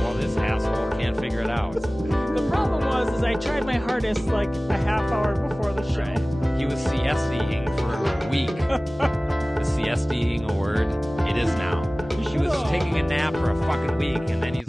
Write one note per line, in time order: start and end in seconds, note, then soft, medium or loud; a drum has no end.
0.00 0.33 A1 loud
0.00 0.27 A3 medium
0.00 4.23 A3 medium
0.00 4.23 C4 medium
0.00 0.28 E4 medium
0.00 0.28 G4 medium
0.00 4.23 G4 medium
0.00 0.29 B4 medium
0.00 0.29 C5 loud
0.00 impact medium
0.11 shaker medium
0.21 open hi-hat medium
0.21 high conga medium
0.21 shaker medium
0.36 0.61 A1 loud
0.36 0.57 A3 medium
0.36 0.58 E4 medium
0.36 0.58 G4 medium
0.36 0.59 B4 medium
0.36 0.59 C5 medium
0.36 kick loud
0.36 cross-stick medium
0.36 high conga medium
0.36 shaker medium
0.48 kick loud
0.48 shaker medium
0.63 0.88 A1 medium
0.63 1.49 A3 medium
0.63 1.50 E4 medium
0.63 1.50 G4 medium
0.63 1.51 B4 medium
0.63 0.71 C#5 medium
0.63 shaker medium
0.73 1.54 D5 loud
0.73 open hi-hat soft
0.73 low conga medium
0.73 shaker medium
0.91 1.15 G1 medium
0.91 cross-stick loud
0.91 shaker soft
1.03 kick loud
1.03 shaker medium
1.18 cross-stick loud
1.18 high conga medium
1.18 shaker medium
1.30 1.54 A1 medium
1.30 open hi-hat medium
1.30 shaker medium
1.45 cross-stick loud
1.45 shaker medium
1.57 1.81 A1 loud
1.57 kick medium
1.57 low conga medium
1.57 shaker medium
1.72 high conga medium
1.72 shaker medium
1.84 2.08 C2 loud
1.84 cross-stick medium
1.84 open hi-hat medium
1.84 low conga medium
1.84 shaker medium
1.99 high conga medium
1.99 shaker medium
2.09 2.49 A1 loud
2.09 2.43 A3 medium
2.09 2.44 E4 medium
2.09 2.44 G4 medium
2.09 2.45 B4 medium
2.09 kick loud
2.09 shaker medium
2.13 2.45 D5 loud
2.27 shaker medium
2.38 open hi-hat medium
2.38 high conga medium
2.38 shaker loud
2.52 2.78 A1 loud
2.52 2.74 A3 medium
2.52 2.74 E4 medium
2.52 2.75 G4 medium
2.52 2.75 B4 medium
2.52 2.76 C5 medium
2.52 kick loud
2.52 cross-stick loud
2.52 high conga medium
2.52 shaker medium
2.65 kick loud
2.65 shaker medium
2.79 3.05 C2 loud
2.79 3.65 A3 medium
2.79 3.66 E4 medium
2.79 3.67 G4 medium
2.79 3.67 B4 medium
2.79 3.67 C5 loud
2.79 shaker medium
2.91 open hi-hat soft
2.91 low conga medium
2.91 shaker medium
3.07 3.42 A1 medium
3.07 cross-stick loud
3.07 shaker soft
3.19 kick loud
3.19 shaker medium
3.35 cross-stick loud
3.35 high conga medium
3.35 shaker medium
3.46 3.75 G1 medium
3.46 snare medium
3.46 open hi-hat medium
3.46 shaker medium
3.62 cross-stick loud
3.62 shaker medium
3.73 3.97 A1 loud
3.73 kick medium
3.73 low conga medium
3.73 shaker medium
3.88 cross-stick medium
3.88 snare medium
3.88 high conga medium
3.88 shaker medium
4.00 4.14 G1 medium
4.00 open hi-hat medium
4.00 low conga medium
4.00 shaker medium
4.15 4.26 A1 medium
4.15 snare medium
4.15 high conga medium
4.15 shaker medium
4.26 4.65 C2 loud
4.26 4.60 C3 medium
4.26 8.02 C3 medium
4.26 8.02 G3 medium
4.26 4.60 C4 medium
4.26 8.02 D4 medium
4.26 8.02 E4 medium
4.26 4.61 E4 medium
4.26 8.02 B4 medium
4.26 4.61 B4 medium
4.26 4.62 D5 loud
4.26 kick loud
4.26 shaker medium
4.43 shaker medium
4.54 open hi-hat medium
4.54 high conga medium
4.54 shaker medium
4.69 4.94 C2 loud
4.69 4.90 C3 medium
4.69 4.90 C4 medium
4.69 4.91 E4 medium
4.69 4.91 B4 medium
4.69 4.92 E5 medium
4.69 kick loud
4.69 cross-stick loud
4.69 high conga medium
4.69 shaker medium
4.81 kick loud
4.81 shaker medium
4.96 5.21 C2 medium
4.96 5.82 C3 medium
4.96 5.82 C4 medium
4.96 5.83 E4 medium
4.96 5.83 B4 medium
4.96 5.84 D5 loud
4.96 shaker medium
5.08 open hi-hat soft
5.08 low conga medium
5.08 shaker medium
5.23 5.48 B1 loud
5.23 cross-stick loud
5.23 shaker soft
5.35 kick loud
5.35 shaker medium
5.51 cross-stick loud
5.51 high conga medium
5.51 shaker soft
5.62 5.86 C2 medium
5.62 open hi-hat medium
5.62 shaker medium
5.78 cross-stick loud
5.78 shaker medium
5.89 6.13 C2 loud
5.89 kick medium
5.89 low conga medium
5.89 shaker medium
6.05 high conga medium
6.05 shaker medium
6.16 6.40 D2 medium
6.16 cross-stick medium
6.16 open hi-hat medium
6.16 low conga medium
6.16 shaker medium
6.31 high conga medium
6.31 shaker medium
6.42 6.81 C2 loud
6.42 6.76 C3 medium
6.42 6.76 C4 medium
6.42 6.77 E4 medium
6.42 6.77 B4 medium
6.42 6.78 E5 loud
6.42 kick loud
6.42 shaker medium
6.59 shaker medium
6.70 open hi-hat medium
6.70 high conga medium
6.70 shaker medium
6.85 7.10 C2 loud
6.85 7.06 C3 medium
6.85 7.07 C4 medium
6.85 7.07 E4 medium
6.85 7.08 B4 medium
6.85 kick medium
6.85 cross-stick loud
6.85 high conga medium
6.85 shaker medium
6.89 7.08 D5 loud
6.97 kick loud
6.97 shaker medium
7.12 7.37 D2 medium
7.12 7.98 C3 medium
7.12 7.98 C4 medium
7.12 7.99 E4 medium
7.12 7.99 B4 medium
7.12 shaker medium
7.16 8.00 D5 loud
7.24 open hi-hat soft
7.24 low conga medium
7.24 shaker medium
7.39 7.50 C2 medium
7.39 cross-stick loud
7.39 shaker soft
7.51 7.67 G5 medium
7.51 kick loud
7.51 shaker medium
7.67 7.77 B1 loud
7.67 7.78 B5 medium
7.67 cross-stick loud
7.67 high conga medium
7.67 shaker soft
7.78 7.92 C2 medium
7.78 7.94 A5 medium
7.78 snare medium
7.78 open hi-hat medium
7.78 shaker medium
7.94 8.20 G5 medium
7.94 cross-stick loud
7.94 shaker medium
8.04 8.19 D#2 loud
8.04 8.50 D#3 medium
8.04 8.50 D#4 medium
8.04 8.51 F#4 medium
8.04 8.51 C#5 medium
8.04 8.52 F5 loud
8.04 kick medium
8.04 clap loud
8.04 low conga medium
8.04 shaker medium
8.21 cross-stick medium
8.21 snare medium
8.21 high conga medium
8.21 shaker medium
8.32 8.46 E2 medium
8.32 open hi-hat medium
8.32 low conga medium
8.32 shaker medium
8.47 snare medium
8.47 high conga medium
8.47 shaker medium
8.58 8.98 D2 loud
8.58 8.92 D3 medium
8.58 12.88 D3 medium
8.58 12.88 A3 medium
8.58 12.88 C4 medium
8.58 8.93 D4 medium
8.58 8.93 F4 medium
8.58 8.94 C5 medium
8.58 12.88 E5 medium
8.58 8.94 E5 loud
8.58 kick loud
8.58 shaker medium
8.76 shaker medium
8.86 open hi-hat medium
8.86 high conga medium
8.86 shaker medium
9.01 9.26 D2 loud
9.01 9.22 D3 medium
9.01 9.23 D4 medium
9.01 9.23 F4 medium
9.01 9.24 C5 medium
9.01 9.24 E5 medium
9.01 kick loud
9.01 cross-stick loud
9.01 high conga medium
9.01 shaker medium
9.13 kick loud
9.13 shaker medium
9.28 9.53 D2 medium
9.28 10.14 D3 medium
9.28 10.15 D4 medium
9.28 10.15 F4 medium
9.28 10.16 C5 medium
9.28 10.16 E5 medium
9.28 shaker medium
9.40 open hi-hat soft
9.40 low conga medium
9.40 shaker medium
9.56 9.80 C2 loud
9.56 cross-stick loud
9.56 shaker soft
9.68 kick loud
9.68 shaker medium
9.83 cross-stick medium
9.83 high conga medium
9.83 shaker medium
9.95 10.19 D2 loud
9.95 open hi-hat medium
9.95 shaker loud
10.10 cross-stick loud
10.10 shaker medium
10.22 10.46 D2 medium
10.22 kick medium
10.22 low conga medium
10.22 shaker medium
10.37 high conga medium
10.37 shaker medium
10.48 10.73 E2 medium
10.48 cross-stick medium
10.48 open hi-hat medium
10.48 low conga medium
10.48 shaker medium
10.64 high conga medium
10.64 shaker medium
10.74 11.14 D2 loud
10.74 11.08 D3 medium
10.74 11.09 D4 medium
10.74 11.09 F4 medium
10.74 11.10 C5 medium
10.74 11.10 D5 loud
10.74 kick loud
10.74 shaker medium
10.92 shaker medium
11.03 open hi-hat medium
11.03 high conga medium
11.03 shaker loud
11.17 11.42 D2 loud
11.17 11.39 D3 medium
11.17 11.39 D4 medium
11.17 11.40 F4 medium
11.17 11.40 C5 medium
11.17 11.41 F5 medium
11.17 kick loud
11.17 cross-stick medium
11.17 high conga medium
11.17 shaker medium
11.29 kick loud
11.29 shaker medium
11.44 11.70 E2 medium
11.44 12.30 D3 medium
11.44 12.31 D4 medium
11.44 12.31 F4 medium
11.44 12.32 C5 medium
11.44 12.32 E5 loud
11.44 shaker medium
11.56 open hi-hat soft
11.56 low conga medium
11.56 shaker medium
11.72 12.07 D2 medium
11.72 cross-stick loud
11.72 shaker soft
11.84 kick loud
11.84 shaker medium
11.99 cross-stick loud
11.99 high conga medium
11.99 shaker medium
12.11 12.35 C2 medium
12.11 snare medium
12.11 open hi-hat medium
12.11 shaker medium
12.26 cross-stick loud
12.26 shaker medium
12.38 12.62 D2 medium
12.38 kick medium
12.38 low conga medium
12.38 shaker medium
12.53 12.65 D6 medium
12.53 cross-stick medium
12.53 snare medium
12.53 high conga medium
12.53 shaker medium
12.65 12.79 C2 loud
12.65 12.80 A5 medium
12.65 open hi-hat medium
12.65 low conga medium
12.65 shaker medium
12.80 12.91 D2 medium
12.80 13.06 F5 medium
12.80 snare medium
12.80 high conga medium
12.80 shaker medium
12.90 13.30 E2 loud
12.90 13.24 E3 medium
12.90 14.61 E3 medium
12.90 14.61 G3 medium
12.90 14.61 D4 medium
12.90 13.25 E4 medium
12.90 13.25 G4 medium
12.90 13.26 B4 medium
12.90 kick loud
12.90 shaker medium
12.94 13.26 D5 loud
13.08 shaker medium
13.19 open hi-hat medium
13.19 high conga medium
13.19 shaker loud
13.33 13.59 E2 loud
13.33 13.55 E3 medium
13.33 13.55 E4 medium
13.33 13.56 G4 medium
13.33 13.56 B4 medium
13.33 13.57 E5 medium
13.33 kick medium
13.33 cross-stick loud
13.33 high conga medium
13.33 shaker medium
13.45 kick loud
13.45 shaker medium
13.60 13.86 E2 medium
13.60 14.46 E3 medium
13.60 14.47 E4 medium
13.60 14.47 G4 medium
13.60 14.48 B4 medium
13.60 shaker medium
13.64 13.68 D5 medium
13.70 14.52 E5 loud
13.70 open hi-hat soft
13.70 low conga medium
13.70 shaker medium
13.88 14.13 D2 loud
13.88 cross-stick loud
13.88 shaker soft
14.00 kick loud
14.00 shaker medium
14.16 cross-stick loud
14.16 high conga medium
14.16 shaker medium
14.27 14.51 E2 loud
14.27 open hi-hat medium
14.27 shaker medium
14.43 cross-stick loud
14.43 shaker medium
14.54 14.61 E2 medium
14.54 kick medium
14.54 low conga medium
14.54 shaker medium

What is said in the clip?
while this asshole can't figure it out. the problem was, is I tried my hardest like a half hour before the show. Right. He was siestaing for a week. Is siestaing a word? It is now. You He was taking a nap for a fucking week, and then he's